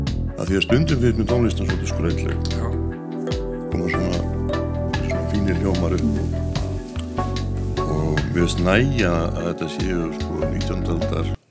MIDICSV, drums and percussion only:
0, 0, Header, 1, 2, 480
1, 0, Start_track
1, 0, Tempo, 810811
1, 41, Time_signature, 4, 2, 24, 8
1, 6717, End_track
2, 0, Start_track
2, 0, Title_t, "Drums"
2, 40, Note_on_c, 9, 36, 100
2, 42, Note_on_c, 9, 42, 51
2, 99, Note_off_c, 9, 36, 0
2, 101, Note_off_c, 9, 42, 0
2, 281, Note_on_c, 9, 45, 76
2, 340, Note_off_c, 9, 45, 0
2, 525, Note_on_c, 9, 42, 50
2, 584, Note_off_c, 9, 42, 0
2, 764, Note_on_c, 9, 42, 29
2, 823, Note_off_c, 9, 42, 0
2, 999, Note_on_c, 9, 36, 102
2, 1004, Note_on_c, 9, 37, 89
2, 1004, Note_on_c, 9, 42, 53
2, 1059, Note_off_c, 9, 36, 0
2, 1063, Note_off_c, 9, 37, 0
2, 1063, Note_off_c, 9, 42, 0
2, 1244, Note_on_c, 9, 42, 29
2, 1303, Note_off_c, 9, 42, 0
2, 1483, Note_on_c, 9, 42, 51
2, 1543, Note_off_c, 9, 42, 0
2, 1959, Note_on_c, 9, 36, 104
2, 1965, Note_on_c, 9, 42, 52
2, 2018, Note_off_c, 9, 36, 0
2, 2024, Note_off_c, 9, 42, 0
2, 2203, Note_on_c, 9, 45, 76
2, 2262, Note_off_c, 9, 45, 0
2, 2445, Note_on_c, 9, 42, 51
2, 2505, Note_off_c, 9, 42, 0
2, 2684, Note_on_c, 9, 42, 29
2, 2743, Note_off_c, 9, 42, 0
2, 2921, Note_on_c, 9, 36, 104
2, 2923, Note_on_c, 9, 37, 91
2, 2923, Note_on_c, 9, 42, 53
2, 2980, Note_off_c, 9, 36, 0
2, 2983, Note_off_c, 9, 37, 0
2, 2983, Note_off_c, 9, 42, 0
2, 3164, Note_on_c, 9, 42, 28
2, 3223, Note_off_c, 9, 42, 0
2, 3402, Note_on_c, 9, 42, 54
2, 3461, Note_off_c, 9, 42, 0
2, 3880, Note_on_c, 9, 42, 53
2, 3881, Note_on_c, 9, 36, 104
2, 3940, Note_off_c, 9, 36, 0
2, 3940, Note_off_c, 9, 42, 0
2, 4120, Note_on_c, 9, 45, 70
2, 4179, Note_off_c, 9, 45, 0
2, 4359, Note_on_c, 9, 42, 51
2, 4418, Note_off_c, 9, 42, 0
2, 4599, Note_on_c, 9, 42, 28
2, 4658, Note_off_c, 9, 42, 0
2, 4839, Note_on_c, 9, 37, 92
2, 4839, Note_on_c, 9, 42, 53
2, 4841, Note_on_c, 9, 36, 105
2, 4898, Note_off_c, 9, 37, 0
2, 4898, Note_off_c, 9, 42, 0
2, 4900, Note_off_c, 9, 36, 0
2, 5078, Note_on_c, 9, 42, 28
2, 5138, Note_off_c, 9, 42, 0
2, 5320, Note_on_c, 9, 42, 51
2, 5379, Note_off_c, 9, 42, 0
2, 5799, Note_on_c, 9, 36, 102
2, 5800, Note_on_c, 9, 42, 49
2, 5859, Note_off_c, 9, 36, 0
2, 5860, Note_off_c, 9, 42, 0
2, 6040, Note_on_c, 9, 42, 28
2, 6040, Note_on_c, 9, 45, 71
2, 6099, Note_off_c, 9, 42, 0
2, 6099, Note_off_c, 9, 45, 0
2, 6280, Note_on_c, 9, 42, 49
2, 6339, Note_off_c, 9, 42, 0
2, 6522, Note_on_c, 9, 42, 27
2, 6581, Note_off_c, 9, 42, 0
2, 6717, End_track
0, 0, End_of_file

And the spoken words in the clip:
að því að stundum fyrir með tónlistin svolítið skrautleg já, koma svona, svona fínir hljómar upp og, og mjög snæja að þetta séu sko 19. aldar